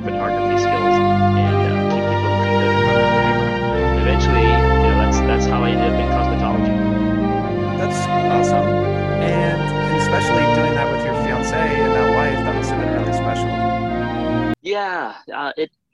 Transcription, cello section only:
0.04 2.78 G2 medium
2.83 3.74 A#2 medium
3.74 6.49 C3 medium
6.53 7.43 A2 medium
7.46 10.22 G2 medium
10.23 11.14 A#2 medium
11.15 13.91 A2 medium
13.91 14.54 A#2 medium

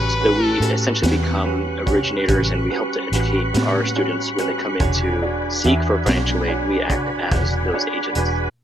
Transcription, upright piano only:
0.20 0.51 C#4 soft
0.20 0.51 F#4 soft
0.20 0.51 G4 soft
0.20 0.51 B4 medium
0.60 0.93 C#4 soft
0.60 0.93 F#4 soft
0.60 0.93 G4 soft
0.60 0.93 B4 medium
1.02 1.34 C#4 medium
1.02 1.35 F#4 medium
1.02 1.35 G4 soft
1.02 1.34 B4 medium
1.45 1.77 C#4 medium
1.45 1.77 F#4 medium
1.45 1.77 G4 soft
1.45 1.77 B4 medium
1.86 2.18 C#4 medium
1.86 2.18 F#4 soft
1.86 2.18 G4 soft
1.86 2.18 C#5 medium
2.28 2.60 C#4 medium
2.28 2.60 F#4 soft
2.28 2.60 G4 medium
2.28 2.60 B4 medium
2.70 3.02 C#4 medium
2.70 3.03 F#4 soft
2.70 3.02 G4 medium
2.70 3.02 B4 medium
3.13 3.45 C#4 medium
3.13 3.45 F#4 medium
3.13 3.45 G4 medium
3.13 3.45 B4 medium
3.53 3.86 C#4 medium
3.53 3.86 F#4 soft
3.53 3.86 G4 soft
3.53 3.86 B4 medium
3.96 4.28 C#4 medium
3.96 4.28 F#4 soft
3.96 4.28 G4 soft
3.96 4.28 C#5 medium
4.38 4.70 C#4 medium
4.38 4.70 F#4 medium
4.38 4.70 G4 medium
4.38 4.70 B4 medium
4.80 5.12 D4 medium
4.80 5.12 F#4 medium
4.80 5.12 G#4 medium
4.80 5.12 C#5 medium
5.22 5.54 D4 soft
5.22 5.54 F#4 soft
5.22 5.54 G#4 soft
5.22 5.54 D5 medium
5.65 5.96 D4 medium
5.65 5.96 F#4 medium
5.65 5.96 G#4 medium
5.65 5.96 E5 medium
6.06 6.38 D4 medium
6.06 6.38 F#4 medium
6.06 6.38 G#4 soft
6.06 6.38 C#5 medium
6.48 6.80 D4 medium
6.48 6.80 F#4 soft
6.48 6.80 G#4 medium
6.48 6.80 C#5 medium
6.89 7.21 D4 soft
6.89 7.21 F#4 soft
6.89 7.21 G#4 soft
6.89 7.21 C#5 medium
7.31 7.63 D4 soft
7.31 7.63 F#4 soft
7.31 7.63 G#4 soft
7.31 7.63 C#5 medium
7.73 8.05 D4 medium
7.73 8.05 F#4 soft
7.73 8.05 G#4 medium
7.73 8.05 C#5 medium
8.16 8.47 D4 medium
8.16 8.47 F#4 medium
8.16 8.47 G#4 soft
8.16 8.47 B4 medium

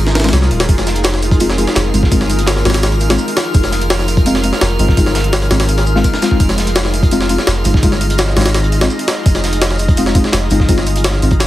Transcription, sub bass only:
0.00 0.32 G#1 loud
0.33 0.49 C2 loud
0.51 0.67 D#1 loud
0.69 1.66 F1 loud
1.76 1.92 F1 medium
1.94 2.64 G1 loud
2.65 3.17 G#1 loud
3.54 4.51 F1 loud
4.62 4.78 F1 loud
4.79 5.49 G1 loud
5.51 6.03 G#1 loud
6.40 7.37 F1 loud
7.47 7.63 F1 medium
7.65 8.35 G1 loud
8.36 8.89 G#1 loud
9.26 10.23 F1 loud
10.33 10.49 F1 medium
10.51 11.21 G1 loud
11.22 11.46 G#1 loud

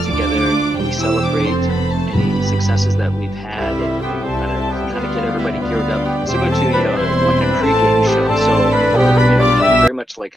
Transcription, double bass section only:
0.10 0.78 D2 medium
0.78 1.45 E1 medium
1.47 2.16 F1 medium
2.16 3.34 G1 medium
3.56 4.16 C2 medium
4.24 4.85 C2 medium
4.92 5.53 D2 medium
5.61 6.20 D2 medium
6.28 6.88 E1 medium
6.95 7.55 E1 medium
7.62 8.21 A1 medium
8.29 8.88 A1 medium
8.95 9.55 B1 medium
9.62 9.88 B1 medium

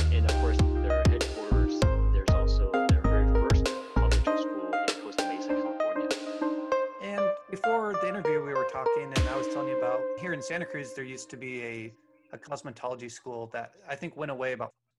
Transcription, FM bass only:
0.00 0.30 D#2 medium
0.29 1.32 C2 medium
1.51 1.63 A#1 loud
1.82 2.18 G#1 loud
2.28 2.64 G1 medium
3.04 3.41 G#1 loud
3.50 3.62 G1 medium
3.96 4.21 A#1 medium

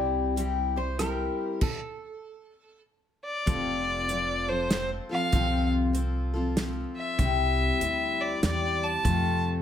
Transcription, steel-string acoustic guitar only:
0.00 0.38 C3 medium
0.00 0.35 G3 medium
0.00 0.36 C4 medium
0.00 0.38 E4 medium
0.00 0.38 G4 medium
0.36 0.77 G3 medium
0.36 0.77 C4 medium
0.36 0.77 E4 medium
0.36 0.75 G4 medium
0.76 0.98 C4 soft
0.76 1.00 E4 soft
0.76 0.99 G4 soft
0.99 1.61 G3 soft
0.99 1.62 C4 medium
0.99 1.62 E4 medium
0.99 1.63 G4 medium
3.46 4.08 F2 medium
3.46 4.08 C3 medium
3.46 4.07 F3 medium
3.46 4.09 C4 medium
3.46 4.09 F4 medium
3.46 4.09 A4 medium
4.08 4.48 F3 medium
4.08 4.48 C4 medium
4.08 4.47 F4 medium
4.08 4.46 A4 medium
4.48 4.69 F3 soft
4.48 4.70 C4 soft
4.48 4.71 F4 soft
4.48 4.70 A4 soft
4.70 5.10 F3 soft
4.70 5.11 C4 medium
4.70 5.10 F4 medium
4.70 5.08 A4 medium
5.09 5.33 F3 soft
5.09 5.33 C4 soft
5.09 5.33 F4 soft
5.09 5.32 A4 soft
5.33 5.94 F2 medium
5.33 5.95 C3 medium
5.33 5.92 F3 medium
5.33 5.94 C4 medium
5.33 5.94 F4 medium
5.33 5.95 A4 medium
5.93 6.34 F3 medium
5.93 6.34 C4 medium
5.93 6.34 F4 medium
5.93 6.32 A4 medium
6.34 6.55 F3 soft
6.34 6.57 C4 soft
6.34 6.57 F4 medium
6.34 6.56 A4 medium
6.57 7.18 F3 medium
6.57 7.19 C4 medium
6.57 7.19 F4 medium
6.57 7.20 A4 medium
7.18 7.80 C3 medium
7.18 7.79 G3 medium
7.18 7.81 C4 medium
7.18 7.81 E4 medium
7.18 7.81 G4 medium
7.80 8.40 G3 medium
7.80 8.43 C4 medium
7.80 8.42 E4 medium
7.80 8.43 G4 medium
8.41 9.04 G3 medium
8.41 9.05 C4 medium
8.41 9.05 E4 medium
8.41 9.05 G4 medium
9.03 9.61 F2 medium
9.03 9.61 C3 medium
9.03 9.61 F3 medium
9.03 9.61 A3 medium
9.03 9.61 C4 medium
9.03 9.61 A4 medium

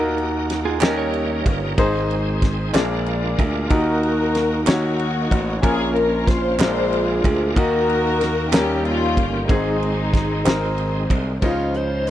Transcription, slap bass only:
0.00 0.78 D#2 loud
0.82 1.42 D#2 loud
1.46 1.75 G1 medium
1.78 2.70 G#1 loud
2.74 3.34 A#1 medium
3.39 3.68 D2 medium
3.70 4.63 D#2 loud
4.67 5.27 D#2 medium
5.31 5.61 A1 medium
5.63 6.56 A#1 loud
6.59 7.20 A#1 medium
7.24 7.54 D2 medium
7.56 8.49 D#2 loud
8.52 9.18 D#2 medium
9.17 9.47 G1 medium
9.49 10.42 G#1 loud
10.46 11.06 G#1 medium
11.10 11.40 C2 medium
11.42 12.10 C#2 medium

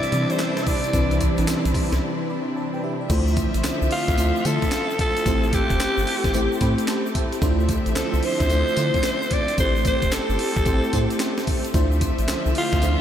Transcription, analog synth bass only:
0.12 0.26 C3 loud
0.94 1.28 C2 loud
1.38 1.46 A1 loud
1.48 1.55 B1 medium
1.65 1.73 B1 loud
1.92 2.00 C2 medium
3.10 3.45 D2 loud
3.55 3.62 A1 medium
3.64 3.71 C2 soft
3.82 3.89 C2 medium
4.08 4.16 D2 medium
4.18 4.32 D2 medium
4.45 4.59 D3 loud
5.26 5.61 A1 loud
5.70 5.78 E1 medium
5.80 5.87 G1 soft
5.98 6.05 G1 loud
6.24 6.32 A1 medium
6.34 6.48 A1 loud
6.61 6.75 A2 loud
7.42 7.77 D2 loud
7.86 7.94 A1 medium
7.96 8.03 C2 medium
8.14 8.21 C2 loud
8.40 8.48 D2 medium
8.50 8.64 D2 loud
8.77 8.91 D3 medium
9.58 9.93 A1 loud
10.02 10.10 E1 medium
10.12 10.19 G1 soft
10.29 10.37 G1 loud
10.56 10.64 A1 loud
10.66 10.80 A1 loud
10.93 11.07 A2 medium
11.74 12.09 D2 loud
12.19 12.26 A1 medium
12.28 12.35 C2 soft
12.46 12.53 C2 medium
12.73 12.80 D2 medium
12.82 12.96 D2 medium

